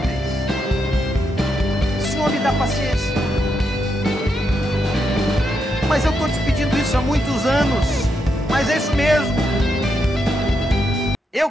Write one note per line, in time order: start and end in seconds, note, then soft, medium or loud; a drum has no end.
0.03 0.57 C2 medium
0.03 0.26 C3 medium
0.03 0.26 G3 medium
0.03 0.26 C4 medium
0.03 0.26 E4 medium
0.03 0.25 G4 medium
0.03 0.49 D5 medium
0.03 kick loud
0.03 closed hi-hat medium
0.25 0.92 G3 medium
0.25 0.47 C4 soft
0.25 0.48 E4 soft
0.25 0.48 G4 soft
0.25 closed hi-hat soft
0.48 0.70 C3 medium
0.48 0.71 G3 medium
0.48 0.71 C4 medium
0.48 0.70 E4 medium
0.48 0.69 G4 medium
0.48 1.11 C5 medium
0.48 snare medium
0.48 closed hi-hat medium
0.70 1.09 C2 medium
0.70 0.92 C4 soft
0.70 0.93 E4 soft
0.70 0.93 G4 soft
0.70 kick medium
0.70 closed hi-hat medium
0.92 1.15 G3 medium
0.92 1.15 C4 medium
0.92 1.14 E4 soft
0.92 1.13 G4 medium
0.92 kick medium
0.92 closed hi-hat medium
1.14 1.35 E2 medium
1.14 1.36 C4 soft
1.14 1.37 E4 soft
1.14 1.37 G4 medium
1.14 kick medium
1.14 closed hi-hat medium
1.37 1.57 C2 medium
1.37 1.59 C3 medium
1.37 1.60 G3 medium
1.37 1.60 C4 medium
1.37 1.60 E4 medium
1.37 1.58 G4 medium
1.37 1.81 D5 medium
1.37 snare loud
1.37 closed hi-hat medium
1.59 2.26 G1 medium
1.59 1.80 G2 medium
1.59 1.82 G3 soft
1.59 1.82 B3 soft
1.59 1.82 D4 soft
1.59 1.82 G4 soft
1.59 kick medium
1.59 closed hi-hat medium
1.82 2.04 G2 medium
1.82 2.04 D3 medium
1.82 2.04 G3 medium
1.82 2.04 B3 medium
1.82 2.03 D4 medium
1.82 2.02 G4 medium
1.82 2.03 D5 medium
1.82 kick loud
1.82 closed hi-hat medium
2.03 2.25 G3 soft
2.03 2.26 B3 soft
2.03 2.26 D4 soft
2.03 2.26 G4 soft
2.03 2.67 E5 medium
2.03 closed hi-hat medium
2.26 2.48 G2 medium
2.26 2.49 D3 medium
2.26 2.49 G3 medium
2.26 2.48 B3 medium
2.26 2.48 D4 medium
2.26 2.46 G4 medium
2.26 snare medium
2.26 closed hi-hat medium
2.47 2.87 G1 medium
2.47 2.69 G3 soft
2.47 2.70 B3 soft
2.47 2.71 D4 soft
2.47 2.70 G4 soft
2.47 closed hi-hat medium
2.69 4.46 D3 medium
2.69 2.93 G3 medium
2.69 2.92 B3 medium
2.69 2.92 D4 medium
2.69 2.90 G4 medium
2.69 2.93 D5 medium
2.69 closed hi-hat medium
2.92 3.12 G1 medium
2.92 3.14 G3 soft
2.92 3.14 B3 soft
2.92 3.14 D4 soft
2.92 3.15 G4 soft
2.92 3.59 B4 medium
2.92 kick medium
2.92 closed hi-hat medium
3.14 3.34 F1 medium
3.14 3.37 G2 medium
3.14 3.37 D3 medium
3.14 3.37 G3 medium
3.14 3.37 B3 medium
3.14 3.37 D4 medium
3.14 3.37 G4 medium
3.14 snare loud
3.14 closed hi-hat medium
3.38 3.57 F1 medium
3.38 3.60 G3 soft
3.38 3.60 B3 soft
3.38 3.60 D4 soft
3.38 3.60 G4 soft
3.38 kick medium
3.38 closed hi-hat medium
3.60 4.13 G1 medium
3.60 3.82 G2 medium
3.60 3.82 D3 medium
3.60 3.83 G3 medium
3.60 3.83 B3 medium
3.60 3.83 D4 medium
3.60 3.82 G4 medium
3.60 4.01 B4 medium
3.60 kick loud
3.60 closed hi-hat medium
3.81 5.14 G3 medium
3.81 4.05 B3 soft
3.81 4.05 D4 soft
3.81 4.05 G4 soft
3.81 closed hi-hat medium
3.85 4.04 G3 soft
4.03 4.27 G2 medium
4.03 4.27 D3 medium
4.03 4.27 G3 medium
4.03 4.27 B3 medium
4.03 4.14 C4 medium
4.03 4.27 D4 medium
4.03 4.25 G4 medium
4.03 4.27 A4 medium
4.03 snare medium
4.03 closed hi-hat medium
4.14 4.68 D4 soft
4.26 4.64 G1 medium
4.26 4.47 G3 soft
4.26 4.49 B3 soft
4.26 4.49 D4 soft
4.26 4.48 G4 soft
4.26 5.13 B4 medium
4.26 kick medium
4.26 closed hi-hat medium
4.47 5.41 D3 medium
4.47 4.71 G3 medium
4.47 4.71 B3 medium
4.47 4.71 D4 medium
4.47 kick medium
4.47 snare soft
4.52 4.70 G4 medium
4.61 snare soft
4.71 4.90 G1 medium
4.71 4.93 G3 soft
4.71 4.93 B3 soft
4.71 4.94 D4 soft
4.71 4.93 G4 soft
4.84 snare medium
4.93 5.12 B1 medium
4.93 5.15 G2 medium
4.93 5.15 D3 medium
4.93 5.16 G3 medium
4.93 5.16 B3 medium
4.93 5.15 D4 medium
4.93 5.14 G4 medium
4.93 5.16 D5 medium
4.93 snare medium
5.15 5.34 G1 medium
5.15 5.37 G3 soft
5.15 5.38 B3 soft
5.15 5.38 D4 soft
5.15 5.37 G4 soft
5.15 5.39 D5 medium
5.15 snare medium
5.28 snare medium
5.37 5.57 A1 medium
5.37 5.60 A2 medium
5.37 5.60 E3 medium
5.37 5.60 A3 medium
5.37 5.60 C4 medium
5.37 5.59 E4 medium
5.37 5.58 A4 medium
5.37 6.07 C5 medium
5.37 kick loud
5.37 crash medium
5.60 5.81 A3 soft
5.60 5.81 C4 soft
5.60 5.82 E4 soft
5.60 5.82 A4 medium
5.60 closed hi-hat medium
5.71 5.80 A1 medium
5.81 6.01 C2 medium
5.81 6.04 A2 medium
5.81 6.04 E3 medium
5.81 6.04 A3 medium
5.81 6.04 C4 medium
5.81 6.03 E4 medium
5.81 6.02 A4 medium
5.81 snare loud
5.81 closed hi-hat medium
6.03 6.24 E2 medium
6.03 6.24 A3 soft
6.03 6.26 C4 soft
6.03 6.26 E4 soft
6.03 6.26 A4 soft
6.03 6.56 E5 loud
6.03 kick medium
6.03 closed hi-hat medium
6.26 6.46 A1 medium
6.26 8.04 E3 medium
6.26 6.48 A3 medium
6.26 6.48 C4 medium
6.26 6.48 E4 medium
6.26 6.47 A4 medium
6.26 closed hi-hat medium
6.48 6.87 G1 medium
6.48 6.70 A3 soft
6.48 6.70 C4 soft
6.48 6.70 E4 soft
6.48 6.71 A4 medium
6.48 kick medium
6.48 closed hi-hat medium
6.56 6.73 D5 loud
6.70 6.93 A2 medium
6.70 6.93 E3 medium
6.70 6.93 A3 medium
6.70 6.93 C4 medium
6.70 6.93 E4 medium
6.70 6.92 A4 medium
6.70 6.94 C5 medium
6.70 snare loud
6.70 closed hi-hat medium
6.93 7.12 G1 medium
6.93 7.15 A3 soft
6.93 7.16 C4 soft
6.93 7.16 E4 soft
6.93 7.15 A4 medium
6.93 6.99 D5 medium
6.93 kick medium
6.93 open hi-hat medium
7.16 7.35 A1 medium
7.16 7.38 A2 medium
7.16 7.38 E3 medium
7.16 7.38 A3 medium
7.16 7.38 C4 medium
7.16 7.36 E4 medium
7.16 7.35 A4 medium
7.16 8.00 E5 medium
7.16 kick loud
7.16 closed hi-hat loud
7.37 7.58 A3 soft
7.37 7.59 C4 soft
7.37 7.59 E4 soft
7.37 7.59 A4 soft
7.37 closed hi-hat medium
7.49 7.58 A1 medium
7.59 7.79 B1 medium
7.59 7.82 A2 medium
7.59 7.82 E3 medium
7.59 7.82 A3 medium
7.59 7.81 C4 medium
7.59 7.81 E4 medium
7.59 7.80 A4 medium
7.59 snare loud
7.59 closed hi-hat medium
7.81 8.01 C2 medium
7.81 8.01 A3 soft
7.81 8.02 C4 medium
7.81 8.03 E4 soft
7.81 8.04 A4 medium
7.81 kick medium
7.81 closed hi-hat medium
8.02 8.23 A1 medium
8.02 8.92 E3 medium
8.02 8.25 A3 medium
8.02 8.26 C4 medium
8.02 8.25 E4 medium
8.02 8.24 A4 medium
8.02 kick medium
8.02 closed hi-hat medium
8.26 8.64 G1 loud
8.26 8.47 A3 soft
8.26 8.48 C4 medium
8.26 8.48 E4 medium
8.26 8.48 A4 medium
8.26 kick medium
8.26 closed hi-hat medium
8.48 8.71 A2 medium
8.48 8.71 E3 medium
8.48 8.71 A3 medium
8.48 8.71 C4 medium
8.48 8.70 E4 medium
8.48 8.69 A4 medium
8.48 8.73 E5 medium
8.48 snare loud
8.48 closed hi-hat medium
8.70 8.92 A3 soft
8.70 8.92 C4 soft
8.70 8.92 E4 soft
8.70 8.93 A4 medium
8.70 open hi-hat medium
8.74 8.95 D5 medium
8.91 9.12 G1 loud
8.91 9.15 G2 medium
8.91 9.15 E3 medium
8.91 9.15 G3 medium
8.91 9.14 B3 medium
8.91 9.14 E4 medium
8.91 9.13 G4 medium
8.91 9.63 E5 medium
8.91 kick loud
8.91 closed hi-hat medium
9.14 9.34 G3 soft
9.14 9.35 B3 soft
9.14 9.36 E4 soft
9.14 9.36 G4 medium
9.14 closed hi-hat medium
9.28 9.37 G1 medium
9.35 9.57 B1 medium
9.35 9.59 G2 medium
9.35 9.59 E3 medium
9.35 9.59 G3 medium
9.35 9.59 B3 medium
9.35 9.58 E4 medium
9.35 9.57 G4 medium
9.35 snare loud
9.35 closed hi-hat medium
9.58 9.79 E2 medium
9.58 9.78 G3 soft
9.58 9.80 B3 soft
9.58 9.71 D4 medium
9.58 9.80 E4 soft
9.58 9.81 G4 soft
9.58 9.84 C5 medium
9.58 kick medium
9.58 closed hi-hat medium
9.71 10.49 E4 soft
9.80 10.02 A1 medium
9.80 10.03 G3 medium
9.80 10.03 B3 medium
9.80 10.02 E4 medium
9.80 10.01 G4 medium
9.80 closed hi-hat medium
9.84 10.16 D5 medium
10.02 10.43 G1 medium
10.02 10.25 G3 soft
10.02 10.25 B3 soft
10.02 10.25 E4 soft
10.02 10.25 G4 medium
10.02 kick loud
10.02 closed hi-hat medium
10.17 10.48 E5 loud
10.25 10.48 G2 medium
10.25 10.49 E3 medium
10.25 10.49 G3 medium
10.25 10.48 B3 medium
10.25 10.48 E4 medium
10.25 10.47 G4 medium
10.25 snare loud
10.25 closed hi-hat medium
10.48 10.68 F1 medium
10.48 10.70 G3 soft
10.48 10.71 B3 soft
10.48 10.71 E4 soft
10.48 10.71 G4 soft
10.48 10.72 E5 medium
10.48 kick medium
10.48 open hi-hat medium
10.71 10.91 G1 medium
10.71 10.93 G2 medium
10.71 10.94 E3 medium
10.71 10.94 G3 medium
10.71 10.94 B3 medium
10.71 10.94 E4 medium
10.71 10.92 G4 medium
10.71 11.15 G5 loud
10.71 kick loud
10.71 closed hi-hat medium
10.94 11.15 G3 soft
10.94 11.15 B3 soft
10.94 11.15 E4 soft
10.94 11.15 G4 soft
10.94 closed hi-hat medium
11.06 11.15 G1 medium